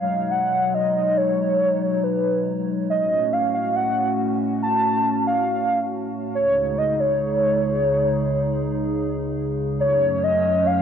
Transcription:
Already playing: ambient pad B2 F#3 G#3 D#4 C#5, soft synth lead F5
0.31 soft synth lead F#5
0.74 soft synth lead D#5
1.17 soft synth lead C#5
2.03 soft synth lead B4
2.90 ambient pad A2 A3 C#4 F#4, soft synth lead D#5
3.33 soft synth lead F5
3.54 soft synth lead F5
3.76 soft synth lead F#5
4.62 soft synth lead A5
5.27 soft synth lead F5
6.35 ambient pad C#2 C#3 G#3 D#4 G#4, soft synth lead C#5
6.78 soft synth lead D#5
7.00 soft synth lead C#5
9.80 ambient pad F#2 F#3 A3 C#4 C#5, soft synth lead C#5
10.23 soft synth lead D#5
10.66 soft synth lead F5

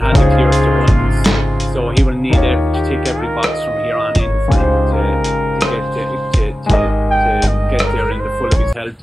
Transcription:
Already playing: fingered electric bass G#1, grand piano A#3 C#4 F4 G#4 C5, flugelhorn A#4
0.12 fingered electric bass C#2, horn section C3 G#3 F4, grand piano C#3 D#4 C#5, kick, closed hi-hat
0.17 grand piano F4 C5, flugelhorn G#4
0.52 closed hi-hat
0.88 fingered electric bass G#1, kick, closed hi-hat
1.24 snare, closed hi-hat
1.60 closed hi-hat
1.97 kick, closed hi-hat
2.30 fingered electric bass D#2, grand piano D#3 D#4 F4, kick, closed hi-hat
2.35 grand piano G4 C#5
2.73 flugelhorn G4
3.06 fingered electric bass C#2, closed hi-hat
3.11 flugelhorn A#4
3.43 flugelhorn D#5, cross-stick, closed hi-hat
4.15 fingered electric bass G#1, kick, closed hi-hat
4.20 flugelhorn C#5
4.48 fingered electric bass C#2, grand piano C#3 G#3 D#4, kick, closed hi-hat
4.52 grand piano F4 G4 C5, flugelhorn C5
4.93 flugelhorn A#4
5.24 fingered electric bass G#1, closed hi-hat
5.61 cross-stick, closed hi-hat
5.65 flugelhorn C5
6.34 kick, closed hi-hat
6.66 fingered electric bass G#1, grand piano G#3 D#4 G4, kick, closed hi-hat
6.72 grand piano A#4 D#5, flugelhorn D#5
7.11 flugelhorn G5
7.42 fingered electric bass G1, closed hi-hat
7.48 flugelhorn D#5
7.79 cross-stick, closed hi-hat
7.84 flugelhorn A#4
8.12 flugelhorn B4
8.20 flugelhorn C5
8.51 fingered electric bass A#1, kick, closed hi-hat
8.56 flugelhorn C#5

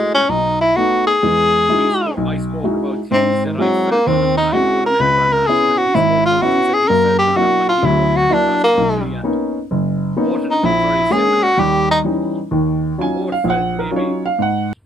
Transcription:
Already playing: tenor saxophone G#3, grand piano G#3 A3 E4 F#4
0.15 tenor saxophone C#4
0.29 grand piano B1, tenor saxophone D#4
0.61 tenor saxophone E4
0.76 grand piano A3 B3 D#4, tenor saxophone F#4
1.07 tenor saxophone G#4
1.23 grand piano E2 G#3
1.69 grand piano G#3 D#4 E4 F#4
2.17 grand piano B1
2.64 grand piano G#3 D#4 E4 F#4
3.11 grand piano G#2, tenor saxophone C4
3.45 tenor saxophone D#3
3.58 tenor saxophone F#3, grand piano G#3 C4 E4 F#4
3.91 tenor saxophone A#3
4.07 grand piano D#2 D#3, tenor saxophone C4
4.37 tenor saxophone D#4
4.53 grand piano G#3 C4 E4 F#4, tenor saxophone F#4
4.86 tenor saxophone A#4
5.00 grand piano C#2 C#3, tenor saxophone B4
5.33 tenor saxophone A#4
5.47 grand piano B3 C#4 E4, tenor saxophone G#4
5.78 tenor saxophone F#4
5.95 grand piano G#1 G#2, tenor saxophone E4
6.26 tenor saxophone F4
6.42 grand piano B3 C#4 E4, tenor saxophone F#4
6.74 tenor saxophone G#4
6.88 grand piano F#2 A#3, tenor saxophone A#4
7.19 tenor saxophone G4
7.36 grand piano F#3 A#3 D4 E4, tenor saxophone F#4
7.69 tenor saxophone F4
7.83 grand piano D2 F#3, tenor saxophone E4
8.17 tenor saxophone F#4
8.30 grand piano F#3 A#3 D4 E4, tenor saxophone D4
8.64 tenor saxophone A#3
8.77 grand piano B1
9.23 grand piano A#3 B3 C#4 D#4
9.71 grand piano F#1
10.17 grand piano A#3 B3 C#4 D#4
10.51 tenor saxophone D#4
10.63 grand piano A#1, tenor saxophone E4
11.10 grand piano G#3 A#3 C#4, tenor saxophone G#4
11.43 tenor saxophone F#4
11.57 grand piano D#2 G3, tenor saxophone G4
11.91 tenor saxophone D#4
12.04 grand piano E3 G3 C#4 D#4
12.51 grand piano D#2 D#3
12.98 grand piano F#3 C#4 D#4 F4 G#5
13.32 grand piano F5
13.44 grand piano A#1 F5
13.50 grand piano F#5
13.79 grand piano A#4
13.91 grand piano F#3 C#4 D#4 F4
13.96 grand piano C#5
14.26 grand piano F5
14.39 grand piano G#2 F#5

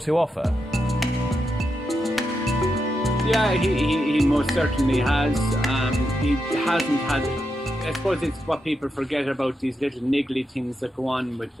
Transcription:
0.44 kalimba A3, string section A3 D4 B4, kick, shaker
0.73 fretless electric bass B1, kalimba A3, claves, shaker
0.89 shaker
1.02 kalimba B3, finger snap, shaker
1.31 fretless electric bass B1, kalimba A3, kick, shaker
1.46 fretless electric bass A1, shaker
1.60 kick, claves, shaker
1.89 kalimba E4, shaker
2.04 kalimba A3, shaker
2.18 kalimba B3, finger snap, shaker
2.47 fretless electric bass B1, claves, shaker
2.61 fretless electric bass F#1, kalimba F#4, shaker
2.75 kalimba A3, shaker
3.04 fretless electric bass B1, kalimba A3, shaker
3.20 finger snap, shaker
3.33 kalimba B3, finger snap, claves, shaker
3.62 fretless electric bass B1, kalimba A3, kick, shaker
3.77 fretless electric bass A1, shaker
3.92 shaker
4.20 fretless electric bass B1, kalimba E4, kick, claves, shaker
4.35 fretless electric bass F#1, kalimba A3, shaker
4.48 kalimba B3, finger snap, shaker
4.64 kick
4.78 fretless electric bass A1, shaker
4.92 kalimba F#4, shaker
5.06 kalimba A3, string section G4 C5, kick, claves, shaker
5.35 fretless electric bass A1, kalimba A3, shaker
5.51 shaker
5.64 kalimba C4, finger snap, shaker
5.93 fretless electric bass A1, kalimba A3, kick, claves, shaker
6.08 fretless electric bass G1, shaker
6.22 kick, shaker
6.50 kalimba E4, shaker
6.66 kalimba A3, shaker
6.79 kalimba C4, finger snap, claves, shaker
7.08 fretless electric bass A1, shaker
7.23 fretless electric bass E1, kalimba G4, shaker
7.37 kalimba A3, shaker
7.66 fretless electric bass A1, kalimba A3, claves, shaker
7.81 finger snap, shaker
7.95 kalimba C4, finger snap, shaker
8.23 fretless electric bass A1, kalimba A3, kick, shaker
8.39 fretless electric bass G1, shaker
8.52 claves, shaker
8.81 fretless electric bass A2, kalimba E4, kick, shaker
8.96 fretless electric bass E2, kalimba E3, shaker
9.10 kalimba A3, finger snap, shaker
9.25 kick
9.39 fretless electric bass E1, claves, shaker
9.54 kalimba A3, shaker

